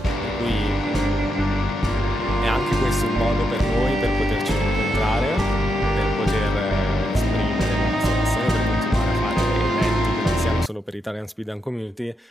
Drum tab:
CC |x-------|--------|--------|
RD |-xxxxxxx|xxxxxxxx|xxxxxxxx|
SD |o-o-o-o-|o-o-o-o-|oooooooo|
BD |o---o---|o---o---|o---o---|